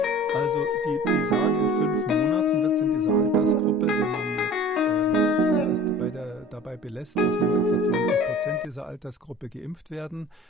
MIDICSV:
0, 0, Header, 1, 3, 480
1, 0, Start_track
1, 0, Key_signature, -6, "minor"
1, 0, Tempo, 509338
1, 1234, Time_signature, 4, 2, 24, 8
1, 8152, End_track
2, 0, Start_track
2, 0, Title_t, "Clean electric guitar"
2, 0, Program_c, 0, 27
2, 38, Note_on_c, 0, 70, 82
2, 265, Note_off_c, 0, 70, 0
2, 277, Note_on_c, 0, 70, 89
2, 974, Note_off_c, 0, 70, 0
2, 1008, Note_on_c, 0, 68, 91
2, 1234, Note_off_c, 0, 68, 0
2, 1250, Note_on_c, 0, 66, 86
2, 1942, Note_off_c, 0, 66, 0
2, 1979, Note_on_c, 0, 63, 88
2, 3370, Note_off_c, 0, 63, 0
2, 3665, Note_on_c, 0, 68, 91
2, 3787, Note_off_c, 0, 68, 0
2, 3787, Note_on_c, 0, 66, 85
2, 3899, Note_off_c, 0, 66, 0
2, 3899, Note_on_c, 0, 68, 79
2, 4120, Note_off_c, 0, 68, 0
2, 4132, Note_on_c, 0, 68, 86
2, 4244, Note_off_c, 0, 68, 0
2, 4260, Note_on_c, 0, 66, 79
2, 4482, Note_off_c, 0, 66, 0
2, 4490, Note_on_c, 0, 63, 78
2, 4830, Note_off_c, 0, 63, 0
2, 4848, Note_on_c, 0, 63, 99
2, 5307, Note_off_c, 0, 63, 0
2, 6766, Note_on_c, 0, 68, 97
2, 7456, Note_off_c, 0, 68, 0
2, 7479, Note_on_c, 0, 70, 85
2, 7616, Note_off_c, 0, 70, 0
2, 7616, Note_on_c, 0, 73, 92
2, 7733, Note_off_c, 0, 73, 0
2, 7733, Note_on_c, 0, 75, 87
2, 8152, Note_off_c, 0, 75, 0
2, 8152, End_track
3, 0, Start_track
3, 0, Title_t, "Reed electric piano"
3, 0, Program_c, 1, 4
3, 988, Note_on_c, 1, 54, 68
3, 992, Note_on_c, 1, 58, 63
3, 997, Note_on_c, 1, 63, 63
3, 998, Note_on_c, 1, 65, 74
3, 1152, Note_off_c, 1, 54, 0
3, 1154, Note_off_c, 1, 58, 0
3, 1156, Note_off_c, 1, 63, 0
3, 1157, Note_off_c, 1, 65, 0
3, 1229, Note_on_c, 1, 56, 71
3, 1235, Note_on_c, 1, 59, 67
3, 1237, Note_on_c, 1, 63, 64
3, 1240, Note_on_c, 1, 68, 82
3, 1869, Note_off_c, 1, 56, 0
3, 1872, Note_off_c, 1, 59, 0
3, 1873, Note_off_c, 1, 63, 0
3, 1874, Note_off_c, 1, 68, 0
3, 2909, Note_on_c, 1, 56, 83
3, 2911, Note_on_c, 1, 59, 72
3, 2915, Note_on_c, 1, 63, 74
3, 2919, Note_on_c, 1, 68, 90
3, 3073, Note_off_c, 1, 56, 0
3, 3074, Note_off_c, 1, 59, 0
3, 3076, Note_off_c, 1, 63, 0
3, 3078, Note_off_c, 1, 68, 0
3, 3145, Note_on_c, 1, 56, 90
3, 3149, Note_on_c, 1, 59, 85
3, 3151, Note_on_c, 1, 63, 80
3, 3153, Note_on_c, 1, 68, 93
3, 3787, Note_off_c, 1, 56, 0
3, 3789, Note_off_c, 1, 59, 0
3, 3790, Note_off_c, 1, 63, 0
3, 3791, Note_off_c, 1, 68, 0
3, 4831, Note_on_c, 1, 56, 72
3, 4837, Note_on_c, 1, 59, 67
3, 4840, Note_on_c, 1, 63, 69
3, 4842, Note_on_c, 1, 68, 81
3, 4994, Note_off_c, 1, 56, 0
3, 4997, Note_off_c, 1, 59, 0
3, 4998, Note_off_c, 1, 63, 0
3, 4999, Note_off_c, 1, 68, 0
3, 5071, Note_on_c, 1, 54, 74
3, 5073, Note_on_c, 1, 58, 72
3, 5076, Note_on_c, 1, 63, 67
3, 5078, Note_on_c, 1, 66, 86
3, 5708, Note_off_c, 1, 54, 0
3, 5710, Note_off_c, 1, 58, 0
3, 5711, Note_off_c, 1, 63, 0
3, 5712, Note_off_c, 1, 66, 0
3, 6744, Note_on_c, 1, 54, 67
3, 6745, Note_on_c, 1, 58, 64
3, 6750, Note_on_c, 1, 63, 68
3, 6753, Note_on_c, 1, 66, 79
3, 6908, Note_off_c, 1, 54, 0
3, 6909, Note_off_c, 1, 58, 0
3, 6911, Note_off_c, 1, 63, 0
3, 6913, Note_off_c, 1, 66, 0
3, 6982, Note_on_c, 1, 54, 77
3, 6986, Note_on_c, 1, 58, 69
3, 6989, Note_on_c, 1, 63, 69
3, 6993, Note_on_c, 1, 66, 85
3, 7622, Note_off_c, 1, 54, 0
3, 7623, Note_off_c, 1, 58, 0
3, 7625, Note_off_c, 1, 63, 0
3, 7627, Note_off_c, 1, 66, 0
3, 8152, End_track
0, 0, End_of_file